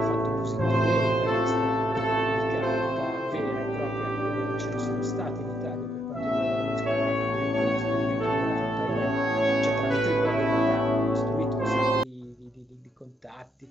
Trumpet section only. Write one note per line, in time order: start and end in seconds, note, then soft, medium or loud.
0.00 0.21 E4 medium
0.59 1.22 C5 loud
1.26 1.90 A4 medium
1.94 2.58 A4 medium
2.62 3.28 C5 medium
3.31 5.75 G4 medium
6.15 6.80 E5 medium
6.86 7.49 C#5 medium
7.53 8.17 C#5 medium
8.20 8.85 A4 medium
8.88 9.90 C#5 medium
9.90 10.22 B4 medium
10.24 11.22 E4 medium
11.59 12.03 C5 loud